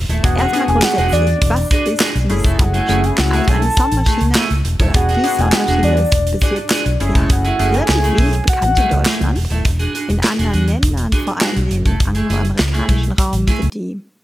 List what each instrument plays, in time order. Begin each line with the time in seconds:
0.09 fingered electric bass D#1, clean electric guitar A3 E4 A4, closed hi-hat
0.23 fingered electric bass E1, analog polysynth B3 D4 F#4 G#4, soft synth lead F#5, kick, closed hi-hat
0.38 clean electric guitar D4 F#4 G#4, closed hi-hat
0.53 analog polysynth B3 D4 F#4 G#4, clean electric guitar D4 F#4 G#4, closed hi-hat
0.68 fingered electric bass E1, soft synth lead G#5, muted clean electric guitar stroke, closed hi-hat
0.82 soft synth lead F#5, snare, clap
0.97 fingered electric bass E1, clean electric guitar D4 F#4 G#4, closed hi-hat
1.12 fingered electric bass E2, clean electric guitar D4 F#4 G#4, soft synth lead D5, closed hi-hat
1.27 muted clean electric guitar stroke, closed hi-hat
1.42 fingered electric bass E1, kick, closed hi-hat
1.56 muted clean electric guitar stroke, closed hi-hat
1.71 clean electric guitar D4 F#4 G#4, soft synth lead D5, kick, closed hi-hat
1.86 muted clean electric guitar stroke, closed hi-hat
2.00 clean electric guitar D4 F#4 G#4, snare, clap
2.15 fingered electric bass B1, muted clean electric guitar stroke, closed hi-hat
2.29 fingered electric bass F#1, analog polysynth A3 C#4 E4 G#4, muted clean electric guitar stroke, closed hi-hat
2.44 fingered electric bass F1, clean electric guitar A3 E4 A4, kick, closed hi-hat
2.59 fingered electric bass F#1, soft synth lead F#5, muted clean electric guitar stroke, kick, closed hi-hat
2.74 clean electric guitar A3 E4 G#4, closed hi-hat
2.88 fingered electric bass F#1, clean electric guitar A3 E4 G#4, analog polysynth A3 C#4 E4 G#4, closed hi-hat
3.03 soft synth lead G#5, muted clean electric guitar stroke, closed hi-hat
3.18 fingered electric bass C#2, soft synth lead F#5, snare, clap
3.32 clean electric guitar A3 E4 G#4, closed hi-hat
3.47 fingered electric bass B1, clean electric guitar A3 E4 G#4, soft synth lead A5, kick, closed hi-hat
3.62 muted clean electric guitar stroke, closed hi-hat
3.77 kick, closed hi-hat
3.91 fingered electric bass A1, muted clean electric guitar stroke, closed hi-hat
4.06 clean electric guitar A3 E4 G#4, kick, closed hi-hat
4.21 fingered electric bass C#2, muted clean electric guitar stroke, closed hi-hat
4.35 clean electric guitar A3 E4 G#4, snare, clap
4.50 fingered electric bass C#2, muted clean electric guitar stroke, closed hi-hat
4.65 fingered electric bass E1, muted clean electric guitar stroke, closed hi-hat
4.79 fingered electric bass D#1, clean electric guitar A3 E4 A4, kick, closed hi-hat
4.94 fingered electric bass E1, analog polysynth B3 D4 F#4 G#4, soft synth lead F#5, muted clean electric guitar stroke, kick, closed hi-hat
5.09 clean electric guitar D4 F#4 G#4, closed hi-hat
5.24 analog polysynth B3 D4 F#4 G#4, clean electric guitar D4 F#4 G#4, closed hi-hat
5.38 fingered electric bass E1, soft synth lead G#5, muted clean electric guitar stroke, closed hi-hat
5.52 soft synth lead F#5, muted clean electric guitar stroke, snare, clap
5.68 fingered electric bass E1, clean electric guitar D4 F#4 G#4, closed hi-hat
5.83 fingered electric bass E2, clean electric guitar D4 F#4 G#4, soft synth lead D5, closed hi-hat
5.97 muted clean electric guitar stroke, closed hi-hat
6.12 fingered electric bass E1, kick, closed hi-hat
6.27 muted clean electric guitar stroke, closed hi-hat
6.41 clean electric guitar D4 F#4 G#4, soft synth lead D5, kick, closed hi-hat
6.56 muted clean electric guitar stroke, closed hi-hat
6.70 clean electric guitar D4 F#4 G#4, snare, clap
6.86 fingered electric bass B1, muted clean electric guitar stroke, closed hi-hat
7.00 fingered electric bass F#1, analog polysynth A3 C#4 E4 G#4, muted clean electric guitar stroke, closed hi-hat
7.15 fingered electric bass F1, clean electric guitar A3 E4 A4, kick, closed hi-hat
7.30 fingered electric bass F#1, soft synth lead F#5, kick, closed hi-hat
7.45 clean electric guitar A3 E4 G#4, closed hi-hat
7.59 fingered electric bass F#1, analog polysynth A3 C#4 E4 G#4, clean electric guitar A3 E4 G#4, closed hi-hat
7.74 soft synth lead G#5, muted clean electric guitar stroke, closed hi-hat
7.88 fingered electric bass C#2, soft synth lead G#5, snare, clap
8.04 clean electric guitar A3 E4 G#4, closed hi-hat
8.18 fingered electric bass B1, clean electric guitar A3 E4 G#4, kick, open hi-hat
8.33 muted clean electric guitar stroke, closed hi-hat
8.47 soft synth lead F#5, kick, closed hi-hat
8.62 fingered electric bass A1, muted clean electric guitar stroke, closed hi-hat
8.77 clean electric guitar A3 E4 G#4, kick, closed hi-hat
8.91 fingered electric bass C#2, muted clean electric guitar stroke, closed hi-hat
9.05 clean electric guitar A3 E4 G#4, snare, clap
9.21 fingered electric bass C#2, muted clean electric guitar stroke, closed hi-hat
9.36 fingered electric bass E1, muted clean electric guitar stroke, open hi-hat
9.50 fingered electric bass D#1, clean electric guitar A3 E4 A4, closed hi-hat
9.65 fingered electric bass E1, muted clean electric guitar stroke, kick, closed hi-hat
9.79 clean electric guitar D4 F#4 G#4, closed hi-hat
9.94 clean electric guitar D4 F#4 G#4, closed hi-hat
10.09 fingered electric bass E1, muted clean electric guitar stroke, closed hi-hat
10.23 muted clean electric guitar stroke, snare, clap
10.38 fingered electric bass E1, clean electric guitar D4 F#4 G#4, closed hi-hat
10.53 fingered electric bass E2, clean electric guitar D4 F#4 G#4, closed hi-hat
10.68 muted clean electric guitar stroke, closed hi-hat
10.83 fingered electric bass E1, kick, closed hi-hat
10.97 muted clean electric guitar stroke, closed hi-hat
11.12 clean electric guitar D4 F#4 G#4, kick, closed hi-hat
11.27 muted clean electric guitar stroke, closed hi-hat
11.41 clean electric guitar D4 F#4 G#4, snare, clap
11.56 fingered electric bass B1, muted clean electric guitar stroke, closed hi-hat
11.71 fingered electric bass F#1, muted clean electric guitar stroke, closed hi-hat
11.86 fingered electric bass F1, clean electric guitar A3 E4 A4, kick, closed hi-hat
12.00 fingered electric bass F#1, muted clean electric guitar stroke, kick, closed hi-hat
12.15 clean electric guitar A3 E4 G#4, closed hi-hat
12.29 fingered electric bass F#1, clean electric guitar A3 E4 G#4, closed hi-hat
12.44 muted clean electric guitar stroke, closed hi-hat
12.59 fingered electric bass C#2, snare, clap
12.74 clean electric guitar A3 E4 G#4, closed hi-hat
12.89 fingered electric bass B1, clean electric guitar A3 E4 G#4, kick, closed hi-hat
13.03 muted clean electric guitar stroke, closed hi-hat
13.18 kick, closed hi-hat
13.33 fingered electric bass A1, muted clean electric guitar stroke, closed hi-hat
13.47 clean electric guitar A3 E4 G#4, kick, closed hi-hat
13.62 fingered electric bass C#2, muted clean electric guitar stroke, closed hi-hat